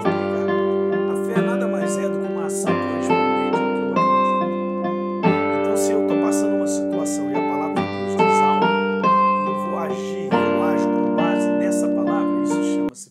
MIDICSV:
0, 0, Header, 1, 2, 480
1, 0, Start_track
1, 0, Tempo, 870827
1, 25, Time_signature, 6, 3, 24, 8
1, 2425, Tempo, 842697
1, 5305, Tempo, 870827
1, 7197, End_track
2, 0, Start_track
2, 0, Title_t, "Steel-string acoustic guitar"
2, 0, Program_c, 0, 25
2, 25, Note_on_c, 0, 43, 56
2, 27, Note_on_c, 0, 67, 66
2, 30, Note_on_c, 0, 55, 40
2, 33, Note_on_c, 0, 65, 42
2, 258, Note_off_c, 0, 65, 0
2, 265, Note_on_c, 0, 65, 38
2, 501, Note_off_c, 0, 65, 0
2, 508, Note_on_c, 0, 65, 39
2, 740, Note_off_c, 0, 55, 0
2, 742, Note_off_c, 0, 65, 0
2, 746, Note_on_c, 0, 55, 53
2, 749, Note_on_c, 0, 65, 39
2, 988, Note_off_c, 0, 65, 0
2, 998, Note_on_c, 0, 65, 34
2, 1228, Note_off_c, 0, 67, 0
2, 1235, Note_on_c, 0, 67, 36
2, 1444, Note_off_c, 0, 67, 0
2, 1446, Note_off_c, 0, 65, 0
2, 1463, Note_off_c, 0, 43, 0
2, 1468, Note_off_c, 0, 55, 0
2, 1469, Note_on_c, 0, 43, 65
2, 1471, Note_on_c, 0, 67, 78
2, 1474, Note_on_c, 0, 55, 44
2, 1477, Note_on_c, 0, 60, 44
2, 1480, Note_on_c, 0, 65, 43
2, 1703, Note_off_c, 0, 67, 0
2, 1705, Note_on_c, 0, 69, 81
2, 1942, Note_off_c, 0, 69, 0
2, 1945, Note_on_c, 0, 70, 81
2, 2181, Note_off_c, 0, 70, 0
2, 2183, Note_on_c, 0, 72, 100
2, 2424, Note_off_c, 0, 65, 0
2, 2431, Note_on_c, 0, 65, 41
2, 2670, Note_off_c, 0, 65, 0
2, 2676, Note_on_c, 0, 65, 42
2, 2884, Note_off_c, 0, 65, 0
2, 2896, Note_off_c, 0, 72, 0
2, 2899, Note_on_c, 0, 69, 87
2, 2903, Note_off_c, 0, 43, 0
2, 2905, Note_on_c, 0, 43, 75
2, 2906, Note_off_c, 0, 55, 0
2, 2908, Note_on_c, 0, 55, 49
2, 2910, Note_off_c, 0, 60, 0
2, 2912, Note_on_c, 0, 62, 49
2, 2918, Note_on_c, 0, 67, 48
2, 3391, Note_off_c, 0, 62, 0
2, 3393, Note_on_c, 0, 62, 46
2, 3856, Note_off_c, 0, 67, 0
2, 3863, Note_on_c, 0, 67, 48
2, 4092, Note_off_c, 0, 69, 0
2, 4102, Note_on_c, 0, 69, 46
2, 4311, Note_off_c, 0, 67, 0
2, 4312, Note_off_c, 0, 69, 0
2, 4335, Note_off_c, 0, 43, 0
2, 4341, Note_on_c, 0, 43, 80
2, 4343, Note_on_c, 0, 67, 87
2, 4581, Note_off_c, 0, 67, 0
2, 4583, Note_on_c, 0, 69, 90
2, 4824, Note_off_c, 0, 69, 0
2, 4826, Note_on_c, 0, 70, 89
2, 5063, Note_off_c, 0, 70, 0
2, 5065, Note_on_c, 0, 72, 106
2, 5082, Note_off_c, 0, 62, 0
2, 5307, Note_on_c, 0, 67, 46
2, 5541, Note_off_c, 0, 67, 0
2, 5548, Note_on_c, 0, 67, 43
2, 5752, Note_off_c, 0, 67, 0
2, 5769, Note_off_c, 0, 43, 0
2, 5776, Note_off_c, 0, 55, 0
2, 5776, Note_on_c, 0, 43, 69
2, 5777, Note_off_c, 0, 72, 0
2, 5779, Note_on_c, 0, 58, 47
2, 5782, Note_on_c, 0, 62, 51
2, 5786, Note_on_c, 0, 65, 49
2, 5787, Note_on_c, 0, 70, 80
2, 6249, Note_off_c, 0, 62, 0
2, 6256, Note_on_c, 0, 62, 47
2, 6738, Note_off_c, 0, 65, 0
2, 6745, Note_on_c, 0, 65, 43
2, 6977, Note_off_c, 0, 70, 0
2, 6983, Note_on_c, 0, 70, 41
2, 7196, Note_off_c, 0, 70, 0
2, 7197, Note_off_c, 0, 43, 0
2, 7197, Note_off_c, 0, 58, 0
2, 7197, Note_off_c, 0, 62, 0
2, 7197, Note_off_c, 0, 65, 0
2, 7197, End_track
0, 0, End_of_file